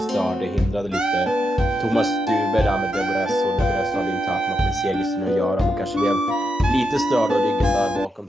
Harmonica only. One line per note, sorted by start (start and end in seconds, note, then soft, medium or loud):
0.00 0.55 A4 loud
0.93 1.25 G5 loud
1.26 1.58 A5 medium
1.59 1.91 G5 medium
1.94 2.26 G5 loud
2.27 2.62 A5 medium
2.61 2.92 G5 medium
2.93 3.25 G5 loud
3.25 3.60 A5 medium
3.59 3.91 G5 medium
3.92 5.22 G5 loud
5.97 6.33 D6 loud
6.32 6.62 B5 medium
6.64 6.98 A5 loud
6.97 7.28 B5 medium
7.30 7.62 A5 loud
7.64 7.99 G#5 loud
7.97 8.05 A5 loud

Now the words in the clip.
störde, hindrade lite Thomas Stuber där med Debres och Debres hade inte haft något med segerstriden att göra. Man kanske blev lite störd och ryggen där bakom